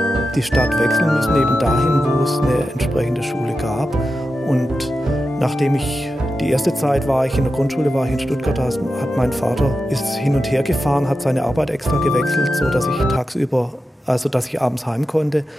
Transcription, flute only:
0, 0, Header, 1, 2, 480
1, 0, Start_track
1, 0, Key_signature, -1, "minor"
1, 0, Tempo, 378072
1, 661, Time_signature, 3, 2, 24, 8
1, 16713, End_track
2, 0, Start_track
2, 0, Title_t, "Flute"
2, 0, Program_c, 0, 73
2, 0, Note_on_c, 0, 91, 120
2, 424, Note_off_c, 0, 91, 0
2, 654, Note_on_c, 0, 93, 127
2, 880, Note_off_c, 0, 93, 0
2, 896, Note_on_c, 0, 91, 125
2, 1354, Note_off_c, 0, 91, 0
2, 1361, Note_on_c, 0, 89, 109
2, 1604, Note_on_c, 0, 88, 115
2, 1623, Note_off_c, 0, 89, 0
2, 2090, Note_off_c, 0, 88, 0
2, 2097, Note_on_c, 0, 88, 107
2, 2605, Note_on_c, 0, 86, 89
2, 2624, Note_off_c, 0, 88, 0
2, 3274, Note_off_c, 0, 86, 0
2, 3557, Note_on_c, 0, 74, 69
2, 3634, Note_off_c, 0, 74, 0
2, 3658, Note_on_c, 0, 72, 63
2, 3733, Note_on_c, 0, 74, 72
2, 3752, Note_off_c, 0, 72, 0
2, 4032, Note_off_c, 0, 74, 0
2, 4039, Note_on_c, 0, 79, 90
2, 4527, Note_on_c, 0, 77, 75
2, 4546, Note_off_c, 0, 79, 0
2, 5003, Note_off_c, 0, 77, 0
2, 5013, Note_on_c, 0, 76, 78
2, 5475, Note_off_c, 0, 76, 0
2, 5487, Note_on_c, 0, 74, 83
2, 5949, Note_off_c, 0, 74, 0
2, 5965, Note_on_c, 0, 72, 89
2, 6189, Note_off_c, 0, 72, 0
2, 6197, Note_on_c, 0, 76, 85
2, 6428, Note_off_c, 0, 76, 0
2, 6439, Note_on_c, 0, 74, 89
2, 6692, Note_on_c, 0, 77, 83
2, 6711, Note_off_c, 0, 74, 0
2, 6900, Note_off_c, 0, 77, 0
2, 6908, Note_on_c, 0, 79, 92
2, 7377, Note_on_c, 0, 77, 75
2, 7396, Note_off_c, 0, 79, 0
2, 7834, Note_off_c, 0, 77, 0
2, 7841, Note_on_c, 0, 77, 79
2, 8346, Note_on_c, 0, 76, 66
2, 8365, Note_off_c, 0, 77, 0
2, 8818, Note_off_c, 0, 76, 0
2, 8826, Note_on_c, 0, 74, 73
2, 9065, Note_off_c, 0, 74, 0
2, 9075, Note_on_c, 0, 70, 69
2, 9331, Note_on_c, 0, 72, 73
2, 9350, Note_off_c, 0, 70, 0
2, 9544, Note_off_c, 0, 72, 0
2, 9552, Note_on_c, 0, 76, 76
2, 9768, Note_off_c, 0, 76, 0
2, 9776, Note_on_c, 0, 77, 82
2, 10284, Note_on_c, 0, 76, 77
2, 10303, Note_off_c, 0, 77, 0
2, 10501, Note_off_c, 0, 76, 0
2, 10508, Note_on_c, 0, 72, 73
2, 10743, Note_off_c, 0, 72, 0
2, 10752, Note_on_c, 0, 74, 77
2, 10828, Note_off_c, 0, 74, 0
2, 10978, Note_on_c, 0, 70, 79
2, 11215, Note_off_c, 0, 70, 0
2, 11229, Note_on_c, 0, 72, 82
2, 11692, Note_off_c, 0, 72, 0
2, 11698, Note_on_c, 0, 70, 89
2, 11932, Note_off_c, 0, 70, 0
2, 11942, Note_on_c, 0, 72, 84
2, 12165, Note_off_c, 0, 72, 0
2, 12172, Note_on_c, 0, 74, 79
2, 12640, Note_off_c, 0, 74, 0
2, 12663, Note_on_c, 0, 79, 89
2, 13123, Note_on_c, 0, 76, 82
2, 13142, Note_off_c, 0, 79, 0
2, 13607, Note_on_c, 0, 74, 68
2, 13626, Note_off_c, 0, 76, 0
2, 14694, Note_off_c, 0, 74, 0
2, 15064, Note_on_c, 0, 86, 97
2, 15520, Note_on_c, 0, 91, 107
2, 15539, Note_off_c, 0, 86, 0
2, 16018, Note_on_c, 0, 89, 95
2, 16037, Note_off_c, 0, 91, 0
2, 16244, Note_off_c, 0, 89, 0
2, 16251, Note_on_c, 0, 86, 102
2, 16476, Note_off_c, 0, 86, 0
2, 16483, Note_on_c, 0, 88, 103
2, 16713, Note_off_c, 0, 88, 0
2, 16713, End_track
0, 0, End_of_file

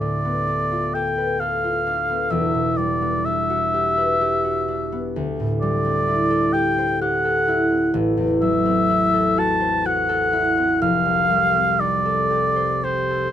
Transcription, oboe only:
0, 0, Header, 1, 2, 480
1, 0, Start_track
1, 0, Tempo, 916031
1, 1210, Time_signature, 3, 2, 24, 8
1, 1210, Tempo, 943396
1, 5050, Tempo, 975610
1, 6010, Tempo, 1052632
1, 6703, End_track
2, 0, Start_track
2, 0, Title_t, "Oboe"
2, 0, Program_c, 0, 68
2, 3, Note_on_c, 0, 74, 87
2, 495, Note_on_c, 0, 79, 78
2, 502, Note_off_c, 0, 74, 0
2, 735, Note_on_c, 0, 77, 75
2, 743, Note_off_c, 0, 79, 0
2, 1208, Note_on_c, 0, 76, 76
2, 1216, Note_off_c, 0, 77, 0
2, 1446, Note_on_c, 0, 74, 80
2, 1454, Note_off_c, 0, 76, 0
2, 1692, Note_on_c, 0, 76, 94
2, 1699, Note_off_c, 0, 74, 0
2, 2662, Note_off_c, 0, 76, 0
2, 2892, Note_on_c, 0, 74, 96
2, 3359, Note_on_c, 0, 79, 99
2, 3366, Note_off_c, 0, 74, 0
2, 3603, Note_off_c, 0, 79, 0
2, 3607, Note_on_c, 0, 78, 97
2, 4071, Note_off_c, 0, 78, 0
2, 4318, Note_on_c, 0, 76, 102
2, 4812, Note_on_c, 0, 81, 95
2, 4820, Note_off_c, 0, 76, 0
2, 5054, Note_on_c, 0, 78, 102
2, 5061, Note_off_c, 0, 81, 0
2, 5521, Note_off_c, 0, 78, 0
2, 5524, Note_on_c, 0, 77, 107
2, 6007, Note_on_c, 0, 74, 101
2, 6014, Note_off_c, 0, 77, 0
2, 6480, Note_on_c, 0, 72, 78
2, 6487, Note_off_c, 0, 74, 0
2, 6703, Note_off_c, 0, 72, 0
2, 6703, End_track
0, 0, End_of_file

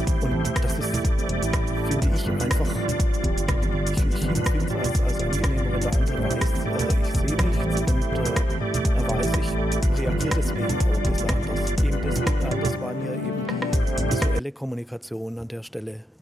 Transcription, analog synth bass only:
0, 0, Header, 1, 2, 480
1, 0, Start_track
1, 0, Key_signature, 0, "minor"
1, 0, Tempo, 487805
1, 71, Time_signature, 4, 2, 24, 8
1, 14163, End_track
2, 0, Start_track
2, 0, Title_t, "Analog synth bass"
2, 0, Program_c, 0, 38
2, 70, Note_on_c, 0, 33, 103
2, 169, Note_off_c, 0, 33, 0
2, 309, Note_on_c, 0, 33, 100
2, 409, Note_off_c, 0, 33, 0
2, 1267, Note_on_c, 0, 28, 82
2, 1368, Note_off_c, 0, 28, 0
2, 1400, Note_on_c, 0, 33, 88
2, 1945, Note_off_c, 0, 33, 0
2, 1986, Note_on_c, 0, 31, 96
2, 2087, Note_off_c, 0, 31, 0
2, 2224, Note_on_c, 0, 31, 103
2, 2326, Note_off_c, 0, 31, 0
2, 3186, Note_on_c, 0, 26, 83
2, 3287, Note_off_c, 0, 26, 0
2, 3322, Note_on_c, 0, 31, 93
2, 3866, Note_off_c, 0, 31, 0
2, 3909, Note_on_c, 0, 31, 99
2, 4009, Note_off_c, 0, 31, 0
2, 4149, Note_on_c, 0, 31, 100
2, 4249, Note_off_c, 0, 31, 0
2, 5111, Note_on_c, 0, 26, 81
2, 5209, Note_off_c, 0, 26, 0
2, 5244, Note_on_c, 0, 31, 88
2, 5787, Note_off_c, 0, 31, 0
2, 5828, Note_on_c, 0, 33, 100
2, 5928, Note_off_c, 0, 33, 0
2, 6070, Note_on_c, 0, 33, 98
2, 6169, Note_off_c, 0, 33, 0
2, 7028, Note_on_c, 0, 28, 82
2, 7128, Note_off_c, 0, 28, 0
2, 7165, Note_on_c, 0, 33, 87
2, 7707, Note_off_c, 0, 33, 0
2, 7747, Note_on_c, 0, 33, 95
2, 7848, Note_off_c, 0, 33, 0
2, 7989, Note_on_c, 0, 33, 99
2, 8088, Note_off_c, 0, 33, 0
2, 8948, Note_on_c, 0, 28, 84
2, 9048, Note_off_c, 0, 28, 0
2, 9082, Note_on_c, 0, 33, 89
2, 9626, Note_off_c, 0, 33, 0
2, 9668, Note_on_c, 0, 31, 103
2, 9768, Note_off_c, 0, 31, 0
2, 9910, Note_on_c, 0, 31, 99
2, 10009, Note_off_c, 0, 31, 0
2, 10871, Note_on_c, 0, 26, 81
2, 10970, Note_off_c, 0, 26, 0
2, 11003, Note_on_c, 0, 31, 90
2, 11547, Note_off_c, 0, 31, 0
2, 11589, Note_on_c, 0, 31, 101
2, 11689, Note_off_c, 0, 31, 0
2, 11828, Note_on_c, 0, 31, 107
2, 11928, Note_off_c, 0, 31, 0
2, 13509, Note_on_c, 0, 33, 100
2, 13609, Note_off_c, 0, 33, 0
2, 13753, Note_on_c, 0, 33, 100
2, 13851, Note_off_c, 0, 33, 0
2, 14163, End_track
0, 0, End_of_file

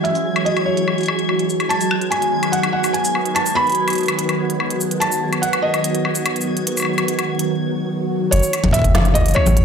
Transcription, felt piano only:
0, 0, Header, 1, 2, 480
1, 0, Start_track
1, 0, Tempo, 413793
1, 58, Time_signature, 4, 2, 24, 8
1, 11187, End_track
2, 0, Start_track
2, 0, Title_t, "Felt piano"
2, 0, Program_c, 0, 0
2, 42, Note_on_c, 0, 76, 80
2, 496, Note_off_c, 0, 76, 0
2, 523, Note_on_c, 0, 75, 83
2, 581, Note_off_c, 0, 75, 0
2, 760, Note_on_c, 0, 73, 81
2, 1683, Note_off_c, 0, 73, 0
2, 1963, Note_on_c, 0, 81, 92
2, 2442, Note_on_c, 0, 80, 87
2, 2465, Note_off_c, 0, 81, 0
2, 2925, Note_on_c, 0, 78, 90
2, 2945, Note_off_c, 0, 80, 0
2, 2983, Note_off_c, 0, 78, 0
2, 3162, Note_on_c, 0, 78, 87
2, 3402, Note_on_c, 0, 80, 91
2, 3417, Note_off_c, 0, 78, 0
2, 3856, Note_off_c, 0, 80, 0
2, 3883, Note_on_c, 0, 81, 99
2, 4122, Note_on_c, 0, 83, 121
2, 4137, Note_off_c, 0, 81, 0
2, 5523, Note_off_c, 0, 83, 0
2, 5802, Note_on_c, 0, 81, 100
2, 6283, Note_on_c, 0, 78, 90
2, 6305, Note_off_c, 0, 81, 0
2, 6522, Note_on_c, 0, 75, 93
2, 6538, Note_off_c, 0, 78, 0
2, 8643, Note_off_c, 0, 75, 0
2, 9640, Note_on_c, 0, 73, 98
2, 10122, Note_on_c, 0, 76, 106
2, 10144, Note_off_c, 0, 73, 0
2, 10600, Note_on_c, 0, 75, 109
2, 10624, Note_off_c, 0, 76, 0
2, 10842, Note_on_c, 0, 73, 117
2, 10856, Note_off_c, 0, 75, 0
2, 11187, Note_off_c, 0, 73, 0
2, 11187, End_track
0, 0, End_of_file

